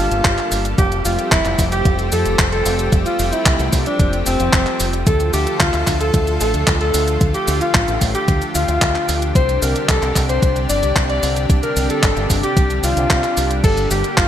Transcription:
Already playing: D3 G3 A#3 A4
0.00 F4
0.11 G1, closed hi-hat, cabasa
0.25 G1, kick, clap, closed hi-hat, cabasa
0.38 clap, closed hi-hat
0.51 G1, open hi-hat, cabasa
0.65 closed hi-hat, cabasa
0.78 F1 F3 A3 C4 G4, kick, closed hi-hat, cabasa
0.92 closed hi-hat, cabasa
1.05 F1 F4, open hi-hat, cabasa
1.19 closed hi-hat, cabasa
1.32 F1 E4, kick, clap, closed hi-hat, cabasa
1.45 F1, clap, closed hi-hat, cabasa
1.59 F1, kick, open hi-hat, cabasa
1.72 G4, closed hi-hat, cabasa
1.85 F1, kick, closed hi-hat, cabasa
1.99 closed hi-hat, cabasa
2.12 F2 A4, open hi-hat, cabasa
2.26 F1, closed hi-hat, cabasa
2.39 F1, kick, clap, closed hi-hat, cabasa
2.52 A4, closed hi-hat
2.66 F1, open hi-hat, cabasa
2.79 closed hi-hat, cabasa
2.92 F1, kick, closed hi-hat, cabasa
3.06 F4, closed hi-hat, cabasa
3.19 F1, open hi-hat, cabasa
3.33 E4, closed hi-hat, cabasa
3.46 C2, kick, clap, closed hi-hat, cabasa
3.59 C2, closed hi-hat, cabasa
3.73 C2, kick, open hi-hat, cabasa
3.86 D4, closed hi-hat, cabasa
4.00 F1, kick, closed hi-hat, cabasa
4.13 closed hi-hat, cabasa
4.26 F1 C4, open hi-hat, cabasa
4.40 F1, closed hi-hat, cabasa
4.53 F1, kick, clap, closed hi-hat, cabasa
4.67 clap, closed hi-hat
4.80 F1, open hi-hat, cabasa
4.93 closed hi-hat, cabasa
5.06 D2 D3 A3 F4 A4, kick, closed hi-hat, cabasa
5.20 closed hi-hat, cabasa
5.33 D2 G4, open hi-hat, cabasa
5.47 closed hi-hat, cabasa
5.60 D2 F4, kick, clap, closed hi-hat, cabasa
5.74 D2, clap, closed hi-hat, cabasa
5.87 D2, kick, clap, open hi-hat, cabasa
6.01 A4, closed hi-hat, cabasa
6.14 D2, kick, closed hi-hat, cabasa
6.27 closed hi-hat, cabasa
6.41 A1 A4, open hi-hat, cabasa
6.54 D2, closed hi-hat, cabasa
6.67 D2, kick, clap, closed hi-hat, cabasa
6.81 A4, closed hi-hat
6.94 D2, open hi-hat, cabasa
7.08 closed hi-hat, cabasa
7.21 D2 G4, kick, closed hi-hat, cabasa
7.34 G4, closed hi-hat, cabasa
7.48 D2, open hi-hat, cabasa
7.61 F4, closed hi-hat, cabasa
7.75 A1, kick, clap, closed hi-hat, cabasa
7.88 A1, closed hi-hat, cabasa
8.01 A1, kick, open hi-hat, cabasa
8.15 G4, closed hi-hat, cabasa
8.28 D2, kick, closed hi-hat, cabasa
8.42 closed hi-hat, cabasa
8.55 D2 F4, open hi-hat, cabasa
8.68 D2, closed hi-hat, cabasa
8.82 D2, kick, clap, closed hi-hat, cabasa
8.95 clap, closed hi-hat
9.09 D2, open hi-hat, cabasa
9.22 closed hi-hat, cabasa
9.35 C2 C3 G3 D4 C5, kick, closed hi-hat, cabasa
9.49 closed hi-hat, cabasa
9.62 C2 A#4, open hi-hat, cabasa
9.76 closed hi-hat, cabasa
9.89 C2 A4, kick, clap, closed hi-hat, cabasa
10.02 C2, clap, closed hi-hat, cabasa
10.16 C2, kick, clap, open hi-hat, cabasa
10.29 C5, closed hi-hat, cabasa
10.42 C2, kick, closed hi-hat, cabasa
10.56 closed hi-hat, cabasa
10.69 G1 D5, open hi-hat, cabasa
10.83 C2, closed hi-hat, cabasa
10.96 C2, kick, clap, closed hi-hat, cabasa
11.10 D5, closed hi-hat
11.23 C2, open hi-hat, cabasa
11.36 closed hi-hat, cabasa
11.50 C2, kick, closed hi-hat, cabasa
11.63 A#4, closed hi-hat, cabasa
11.76 C2, open hi-hat, cabasa
11.90 A4, closed hi-hat, cabasa
12.03 G1, kick, clap, closed hi-hat, cabasa
12.17 G1, closed hi-hat, cabasa
12.30 G1, kick, open hi-hat, cabasa
12.43 G4, closed hi-hat, cabasa
12.57 C2, kick, closed hi-hat, cabasa
12.70 closed hi-hat, cabasa
12.83 C2 F4, open hi-hat, cabasa
12.97 C2, closed hi-hat, cabasa
13.10 C2, kick, clap, closed hi-hat, cabasa
13.24 clap, closed hi-hat, cabasa
13.37 C2, open hi-hat, cabasa
13.51 closed hi-hat, cabasa
13.64 G1 A#3 A4, kick, closed hi-hat, crash, cabasa
13.77 closed hi-hat, cabasa
13.91 G1 G4, open hi-hat, cabasa
14.04 closed hi-hat, cabasa
14.17 G1 F4, kick, clap, closed hi-hat, cabasa

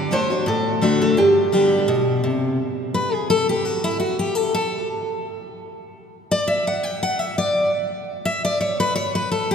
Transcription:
0.11 D3 A3 D4 F#4 C5
0.30 D4 F#4
0.46 A2 A4
0.81 D3 A3 D4 F#4
1.02 A4
1.17 G2 G4
1.52 D3 G3 B3 G4
1.88 B2
2.24 C3
2.94 B4
3.13 G#4
3.30 A4
3.49 G4
3.65 F#4
3.84 E4
4.00 F#4
4.19 G4
4.35 A4
4.54 A4
6.31 D5
6.48 E5
6.67 F#5
6.83 G5
7.03 F#5
7.19 E5
7.38 D5
8.25 E5
8.45 D5
8.61 C#5
8.80 B4
8.95 C#5
9.15 B4
9.31 A4
9.51 G4

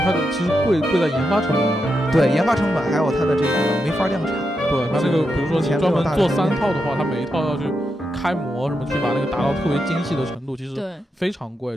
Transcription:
Already playing: D#4 A#4 C5 G5
0.11 A#3 C4 D#4 G4 A#4 D#5
0.46 G1 A#3 D#4 G4 D5
0.81 A#3 C4 D#4 G4 A#4 D#5
1.12 F2 E5
1.18 D#4 A4 C5 F5
1.49 G3 A3 C4 D4 D#4 F4 G4 A4 D5
1.83 C2 C3 G3 C4 D#4 A4
2.07 G3 C4 D#4 A#4
2.17 G3 A3 D4 D#4 F4 G4 C5
2.40 G#3 D4 F4 A#4
2.52 A#1
2.86 G#3 A#3 C4 D4 G4
3.10 G3 C4 D#4 A4
3.20 F2
3.42 A3 D#4 G4 C5
3.54 G3 A3 D4 D#4 F4
3.88 A#1 C4 F4 G#4 D5
4.11 C4 F4 G#4 D#5
4.21 G#3 A#3 C4 D4 G4 G#4 C5 F5
4.57 F1 C4 F4 G#4 D5
4.90 G#3 A#3 C4 D4 F4 G4 C5
5.25 F1 G#3 D4 F4 A#4
5.50 F3 C4 D4 G#4
5.59 G#3 A#3 C4 D4 G4
5.93 F1 F3 C4 D4 G4
6.18 G#3 D4 F4 A#4
6.28 G#3 A#3 C4 D4 F4 G4 C5
6.50 G#3 D4 F4 A#4
6.62 F1
6.96 G#3 A#3 C4 D4 G4
7.31 F1 F2
7.65 G#3 A#3 C4 D4 G4
7.99 F2
8.33 G#3 D#4 F4
8.68 A#1 D3
8.91 G#3 D4 F4 C5
9.02 G#3 A#3 C4 D4 G4
9.26 G#3 D4 F4 C5
9.37 D#2 G3 A#3 F4 G4 C#5
9.70 G3 C4 C#4 D#4 F4
9.74 C#4 G4 A#4 F5
9.96 A#3 F4 G4 C#5
10.04 A#1 A#2

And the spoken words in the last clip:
它的其实贵贵在研发成本上嘛。对，研发成本还有它的这个没法量产。对它那个，比如说你专门做三套的话，它每一套要去开模什么，去把那个达到特别精细的程度，其实对，非常贵。